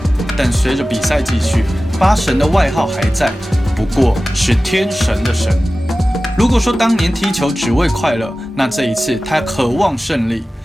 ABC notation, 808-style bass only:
X:1
M:4/4
L:1/16
Q:"Swing 16ths" 1/4=121
K:F#mix
V:1 name="808-style bass" clef=bass
G,,,4 G,,, z3 C,, z D,,6 | G,,,4 G,,, z8 C,, D,,, z | G,,,4 G,,, z3 C,, z D,,6 | G,,,4 G,,, z8 z G,,, z |
z16 |]